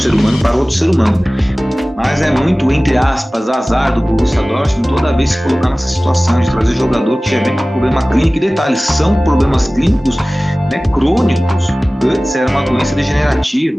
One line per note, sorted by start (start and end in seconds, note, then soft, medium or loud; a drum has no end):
0.00 reverse cymbal medium
0.09 0.39 G1 medium
0.19 snare loud
0.27 closed hi-hat medium
0.41 0.72 C2 loud
0.41 13.44 C5 medium
0.41 kick loud
0.41 closed hi-hat medium
0.41 crash medium
0.74 1.22 F2 loud
0.74 open hi-hat medium
0.93 closed hi-hat medium
1.06 clap loud
1.06 closed hi-hat medium
1.16 13.44 F5 medium
1.25 1.69 C2 medium
1.39 kick loud
1.39 snare medium
1.58 1.83 C4 medium
1.58 1.83 D4 medium
1.58 1.83 D#4 medium
1.58 1.83 A4 loud
1.58 13.44 A5 medium
1.58 closed hi-hat medium
1.71 closed hi-hat medium
2.04 2.67 G2 loud
2.04 snare medium
2.04 open hi-hat medium
2.23 2.37 C4 medium
2.23 2.37 D4 medium
2.23 2.37 D#4 medium
2.23 2.37 C5 loud
2.23 closed hi-hat medium
2.37 clap loud
2.37 closed hi-hat medium
2.69 3.00 C2 loud
2.69 snare soft
2.88 3.00 C4 medium
2.88 3.00 D4 medium
2.88 3.00 D#4 medium
2.88 3.00 A4 loud
2.88 closed hi-hat medium
3.02 kick loud
3.02 closed hi-hat medium
3.34 open hi-hat medium
3.53 closed hi-hat medium
3.67 4.30 A1 loud
3.67 closed hi-hat medium
3.86 clap loud
4.19 4.44 C4 loud
4.19 4.44 D4 medium
4.19 4.44 F4 medium
4.19 4.44 A4 loud
4.19 kick medium
4.19 closed hi-hat medium
4.32 4.81 G2 loud
4.32 kick loud
4.32 closed hi-hat medium
4.65 kick loud
4.65 open hi-hat medium
4.84 4.95 D2 loud
4.84 4.98 C4 medium
4.84 4.98 D4 medium
4.84 4.98 F4 medium
4.84 4.98 C5 loud
4.84 closed hi-hat medium
4.97 5.28 D2 loud
4.97 clap loud
4.97 closed hi-hat medium
5.30 5.61 F2 loud
5.49 5.61 C4 medium
5.49 5.61 D4 medium
5.49 5.61 F4 medium
5.49 5.61 A4 loud
5.49 snare soft
5.49 closed hi-hat medium
5.63 5.93 C2 loud
5.63 kick loud
5.63 closed hi-hat medium
5.95 6.44 F2 medium
5.95 open hi-hat medium
6.14 closed hi-hat medium
6.28 clap loud
6.28 closed hi-hat medium
6.47 6.91 C2 loud
6.61 kick loud
6.61 snare medium
6.79 7.05 C4 loud
6.79 7.05 D4 medium
6.79 7.05 D#4 medium
6.79 7.05 A4 loud
6.79 closed hi-hat medium
6.93 closed hi-hat medium
7.26 7.89 G2 loud
7.26 snare soft
7.26 open hi-hat medium
7.45 7.59 C4 medium
7.45 7.59 D4 medium
7.45 7.59 D#4 medium
7.45 7.59 C5 loud
7.45 closed hi-hat medium
7.59 clap loud
7.59 closed hi-hat medium
7.91 8.21 C2 loud
7.91 snare soft
8.01 closed hi-hat medium
8.10 8.22 C4 medium
8.10 8.22 D4 medium
8.10 8.22 D#4 medium
8.10 8.22 A4 loud
8.24 kick loud
8.24 closed hi-hat medium
8.57 open hi-hat medium
8.75 closed hi-hat medium
8.89 9.52 D2 loud
8.89 clap loud
8.89 closed hi-hat medium
9.40 9.66 A#3 medium
9.40 9.66 D4 medium
9.40 9.66 F4 medium
9.40 9.66 G4 loud
9.40 kick medium
9.40 closed hi-hat medium
9.54 10.17 F1 loud
9.54 kick loud
9.54 closed hi-hat medium
9.87 kick loud
9.87 open hi-hat medium
10.06 closed hi-hat medium
10.19 10.68 G1 loud
10.19 clap loud
10.19 closed hi-hat medium
10.71 snare soft
10.71 closed hi-hat medium
10.84 11.15 C2 loud
10.84 kick loud
10.84 closed hi-hat medium
11.17 11.66 F2 medium
11.17 open hi-hat medium
11.36 closed hi-hat medium
11.50 clap loud
11.50 closed hi-hat medium
11.69 12.13 C2 loud
11.82 kick loud
11.82 snare soft
12.01 12.27 C4 medium
12.01 12.27 D4 medium
12.01 12.27 D#4 medium
12.01 12.27 A4 loud
12.01 closed hi-hat medium
12.15 closed hi-hat medium
12.47 13.11 G2 loud
12.47 snare soft
12.47 open hi-hat medium
12.66 12.80 C4 medium
12.66 12.80 D4 medium
12.66 12.80 D#4 medium
12.66 12.80 C5 loud
12.66 closed hi-hat medium
12.80 clap loud
12.80 closed hi-hat medium
13.13 13.43 C2 loud
13.13 snare soft
13.16 snare soft
13.19 snare soft
13.22 snare soft
13.29 13.44 C4 medium
13.29 13.44 D4 medium
13.29 13.44 D#4 medium
13.29 13.44 A4 loud
13.29 snare soft
13.29 closed hi-hat medium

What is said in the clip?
ser humano para outro ser humano. Mas é muito, entre aspas, azar do Borussia Dortmund toda vez se colocar nessa situação de trazer jogador que já vem com problema clínico. E detalhes, são problemas clínicos né, crônicos. O Guts era uma doença degenerativa.